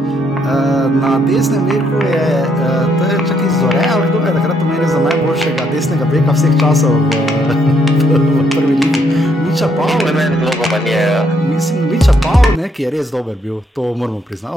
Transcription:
0.00 0.57 C#3 medium
0.00 1.80 C#3 medium
0.00 5.20 F#3 medium
0.00 11.16 G#3 medium
0.00 0.21 A#3 medium
0.00 1.80 A#3 medium
0.00 0.31 C#4 medium
0.00 0.42 D#4 medium
0.00 3.08 D#4 medium
0.00 0.94 F#4 medium
0.00 11.16 G#4 medium
0.00 1.80 A#4 medium
0.22 1.70 A#3 medium
0.31 3.21 C#4 medium
0.37 finger snap medium
0.43 2.28 D#4 medium
0.52 0.78 D#3 medium
0.73 1.36 C#3 medium
0.95 1.79 F#4 medium
1.07 finger snap soft
1.37 1.85 C#3 medium
1.71 1.98 A#3 medium
1.71 finger snap medium
1.80 5.20 E3 medium
1.80 3.28 F#4 medium
1.92 3.40 B4 medium
2.01 3.49 F#3 medium
2.01 5.20 B4 medium
2.01 finger snap medium
2.13 finger snap medium
2.22 2.85 E3 medium
2.30 12.56 F#4 medium
2.44 3.92 E5 medium
2.75 5.20 B3 medium
2.86 3.70 E3 medium
3.19 4.68 E4 medium
3.19 finger snap soft
3.29 5.41 F#4 medium
3.41 4.77 B4 medium
3.50 5.25 F#3 medium
3.71 4.34 E3 medium
3.71 finger snap medium
3.83 finger snap medium
3.93 5.65 E5 medium
4.35 4.88 E3 medium
4.68 6.45 E4 medium
4.78 6.83 B4 medium
4.90 5.25 E3 medium
5.11 finger snap medium
5.20 5.83 C#3 medium
5.20 8.61 D#3 medium
5.41 6.90 F#4 medium
5.41 finger snap medium
5.51 8.61 A#3 medium
5.58 finger snap medium
5.75 9.69 C#4 medium
5.84 6.16 C#3 medium
6.17 6.53 C#3 medium
6.27 7.75 C#4 medium
6.39 7.87 D#4 medium
6.48 6.74 D#3 loud
6.60 finger snap medium
6.69 7.32 C#3 medium
6.74 8.61 A#4 medium
6.91 8.39 F#4 medium
7.12 finger snap medium
7.28 finger snap medium
7.33 7.65 C#3 medium
7.66 8.02 C#3 medium
7.76 10.65 C#4 medium
7.88 8.88 D#4 medium
7.88 finger snap soft
7.97 8.23 D#3 medium
8.18 8.66 C#3 medium
8.39 9.24 F#4 medium
8.51 finger snap medium
8.61 12.01 E3 medium
8.82 9.14 E3 medium
8.82 12.01 F#3 medium
8.82 finger snap medium
8.94 finger snap medium
9.03 12.01 B3 medium
9.15 9.66 E3 medium
9.24 10.73 F#4 medium
9.36 10.85 B4 medium
9.46 10.94 F#3 medium
9.67 10.30 E3 medium
9.67 12.01 B4 medium
9.88 11.61 E5 medium
10.00 finger snap medium
10.31 10.63 E3 medium
10.52 finger snap medium
10.64 12.06 E3 medium
10.64 finger snap medium
10.66 finger snap medium
10.70 12.56 F#4 medium
10.70 finger snap soft
10.85 12.50 B4 medium
10.95 12.06 F#3 medium
12.01 12.56 C#3 loud
12.01 12.56 D#3 medium
12.01 kick loud
12.01 closed hi-hat medium
12.13 closed hi-hat soft
12.22 finger snap medium
12.34 kick loud
12.34 closed hi-hat soft
12.42 12.56 A#3 medium
12.42 finger snap medium
12.42 cross-stick loud
12.42 closed hi-hat medium

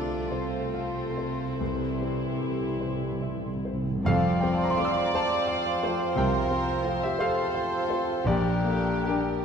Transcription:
0.00 1.57 C2 medium
0.00 3.79 C2 soft
0.00 0.29 D3 soft
0.00 1.27 F3 soft
0.00 0.29 A3 soft
0.00 1.56 A3 soft
0.00 0.16 C4 soft
0.00 0.31 D4 medium
0.00 0.29 F4 soft
0.00 1.56 F4 soft
0.00 0.58 A4 soft
0.00 1.23 A4 medium
0.00 3.39 A4 soft
0.00 0.30 D5 medium
0.29 2.80 C3 soft
0.29 1.44 A3 soft
0.29 2.79 C4 soft
0.29 1.44 F4 soft
0.29 1.00 C5 soft
0.29 2.81 C5 soft
0.33 3.67 C6 soft
0.74 1.43 F5 soft
1.18 1.60 C5 soft
1.58 4.01 C2 soft
1.58 3.66 E3 soft
1.58 3.67 G3 soft
1.58 3.84 C4 soft
1.58 3.84 E4 soft
1.58 3.71 E4 soft
1.58 3.65 G4 soft
2.02 2.65 C4 soft
2.08 2.16 C3 soft
2.17 2.24 C3 soft
2.25 2.32 C3 soft
2.33 2.41 C3 soft
2.40 2.49 C3 soft
2.40 3.06 G4 soft
2.50 2.58 C3 soft
2.59 2.67 C3 soft
2.68 2.75 C3 soft
2.77 2.83 C3 soft
2.81 2.91 C3 soft
2.81 3.48 C5 soft
2.92 3.01 C3 medium
3.02 3.10 C3 soft
3.11 3.18 C3 medium
3.19 3.27 C3 medium
3.19 3.89 E5 soft
3.28 3.36 C3 medium
3.37 3.45 C3 medium
3.46 3.54 C3 medium
3.55 3.63 C3 medium
3.64 3.72 C3 medium
3.64 4.05 C5 soft
3.73 3.80 C3 medium
3.82 3.89 C3 medium
3.90 3.95 C3 medium
3.97 4.04 C3 medium
4.04 4.93 F1 medium
4.04 6.12 F2 medium
4.04 4.94 F2 medium
4.04 5.09 C4 medium
4.04 5.10 F4 medium
4.04 4.36 A4 medium
4.04 5.10 C5 medium
4.04 6.12 D5 loud
4.04 4.36 F5 loud
4.04 5.10 F5 medium
4.40 5.00 C4 medium
4.40 4.51 A#4 medium
4.40 4.51 G5 medium
4.52 4.61 C5 soft
4.52 4.61 A5 medium
4.62 4.69 D5 medium
4.62 4.69 A#5 medium
4.69 4.75 E5 medium
4.69 4.75 C6 medium
4.77 4.91 F3 medium
4.77 5.05 A3 medium
4.77 5.35 F4 medium
4.77 4.91 F4 medium
4.77 5.05 F4 medium
4.77 4.82 F5 medium
4.77 4.82 D6 medium
4.82 4.89 G5 medium
4.82 4.90 E6 medium
4.90 4.97 F5 medium
4.90 4.97 D6 medium
4.96 5.05 E5 medium
4.96 5.04 C6 medium
5.05 5.14 D5 medium
5.05 5.14 A#5 medium
5.13 7.15 C4 medium
5.13 7.16 F4 medium
5.13 7.15 C5 medium
5.13 6.16 C5 medium
5.13 5.69 C5 medium
5.13 7.16 F5 medium
5.13 6.13 A5 medium
5.47 6.02 F5 medium
5.83 5.95 F3 medium
5.83 6.08 A3 medium
5.83 6.08 F4 medium
5.83 5.95 F4 medium
5.83 6.37 C5 medium
6.16 6.99 C2 medium
6.16 6.70 C3 medium
6.16 7.02 A#4 medium
6.16 6.98 A#4 medium
6.16 8.26 C5 medium
6.16 6.98 G5 medium
6.51 7.05 C4 medium
6.84 6.97 F3 medium
6.84 7.10 A3 medium
6.84 7.10 F4 medium
6.84 7.41 F4 medium
6.84 6.97 F4 medium
7.01 7.19 G4 medium
7.01 7.19 E5 medium
7.18 8.28 C4 medium
7.18 8.28 F4 medium
7.18 8.25 A4 medium
7.18 8.23 A4 medium
7.18 7.76 C5 medium
7.18 8.30 C5 medium
7.18 7.53 F5 medium
7.18 8.28 F5 medium
7.54 8.11 F5 medium
7.90 8.04 F3 medium
7.90 8.17 A3 medium
7.90 8.17 F4 medium
7.90 8.04 F4 medium
7.90 8.26 C5 medium
8.25 9.25 A#1 medium
8.25 9.45 A#1 medium
8.25 9.26 A#2 medium
8.25 9.45 G3 medium
8.25 9.45 D4 medium
8.25 9.45 G4 medium
8.25 9.03 G4 medium
8.25 8.64 A#4 medium
8.25 9.45 A#4 medium
8.25 9.43 D5 medium
8.25 9.45 G5 medium
8.64 9.31 A#3 medium
8.64 9.05 A4 medium
9.05 9.21 G3 medium
9.05 9.22 D4 medium
9.05 9.45 G4 medium
9.05 9.38 G4 medium
9.05 9.45 A#4 medium
9.09 9.38 A#3 medium

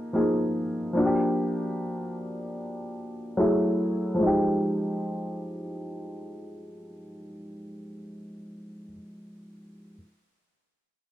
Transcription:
0.00 0.11 D#4 medium
0.00 0.12 G#4 medium
0.13 0.92 F3 soft
0.13 0.93 A#3 soft
0.13 0.95 D#4 soft
0.13 0.96 G#4 soft
0.93 3.33 F3 medium
0.93 3.34 A#3 medium
0.93 3.35 D4 medium
0.99 1.05 F#4 medium
1.06 3.39 G4 medium
3.37 4.19 F#3 medium
3.37 4.19 A3 medium
3.37 4.20 E4 medium
3.37 4.20 G#4 medium
4.15 8.85 F3 medium
4.15 8.89 G#3 medium
4.23 8.91 D#4 medium
4.23 8.93 G4 medium

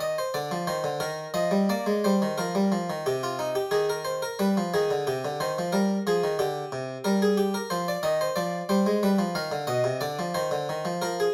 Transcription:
0.00 0.15 D#3 soft
0.00 0.17 D#5 medium
0.18 0.35 C5 medium
0.34 0.50 D3 medium
0.34 0.68 D5 medium
0.51 0.67 F3 medium
0.67 0.83 D#3 medium
0.67 1.01 C5 medium
0.84 1.00 D3 medium
1.00 1.25 D#3 medium
1.00 1.30 A#4 medium
1.34 1.51 F3 medium
1.34 1.69 D#5 medium
1.51 1.68 G3 medium
1.69 1.86 A#3 medium
1.69 2.04 D5 medium
1.86 2.03 G#3 medium
2.04 2.21 G3 medium
2.04 2.38 C5 medium
2.22 2.38 D#3 medium
2.38 2.54 F3 medium
2.38 3.05 A#4 medium
2.55 2.71 G3 medium
2.72 2.88 F3 medium
2.90 3.05 D#3 medium
3.06 3.54 C3 medium
3.06 3.22 G4 medium
3.23 3.39 F4 medium
3.39 3.55 D#4 medium
3.55 3.72 G4 medium
3.71 4.20 D#3 medium
3.71 3.88 G#4 medium
3.90 4.06 A#4 medium
4.05 4.22 C5 medium
4.22 4.39 A#4 medium
4.39 4.56 G3 medium
4.39 4.73 B4 medium
4.57 4.73 F3 medium
4.74 4.89 D#3 medium
4.74 5.07 G#4 medium
4.91 5.06 D3 medium
5.07 5.23 C3 medium
5.07 5.35 G4 medium
5.25 5.40 D3 medium
5.40 5.56 D#3 medium
5.40 5.73 C5 medium
5.58 5.73 F3 medium
5.72 5.97 G3 medium
5.72 6.01 A#4 medium
6.07 6.22 F3 medium
6.07 6.35 G#4 medium
6.24 6.39 D#3 medium
6.39 6.63 D3 medium
6.39 7.05 G4 medium
6.72 6.96 C3 medium
7.04 7.53 G3 medium
7.04 7.21 A#4 loud
7.22 7.38 G#4 medium
7.38 7.54 G4 medium
7.54 7.71 A#4 medium
7.70 7.95 F3 medium
7.70 7.87 C5 medium
7.88 8.04 D5 medium
8.03 8.27 D#3 medium
8.03 8.20 D#5 medium
8.21 8.37 C5 medium
8.36 8.61 F3 medium
8.36 8.69 D5 medium
8.69 8.85 G3 medium
8.69 8.97 C5 medium
8.86 9.02 G#3 medium
9.03 9.18 G3 medium
9.03 9.31 B4 medium
9.19 9.34 F3 medium
9.35 9.51 D#3 medium
9.35 9.63 F5 medium
9.52 9.67 D3 medium
9.67 9.84 B2 medium
9.67 9.96 D#5 medium
9.84 10.00 C3 medium
10.01 10.17 D3 medium
10.01 10.29 D5 medium
10.19 10.34 F3 medium
10.34 10.50 D#3 medium
10.34 11.01 C5 medium
10.51 10.67 D3 medium
10.69 10.84 D#3 medium
10.85 11.00 F3 medium
11.02 11.26 F3 medium
11.02 11.18 A#4 loud
11.20 11.34 G#4 medium

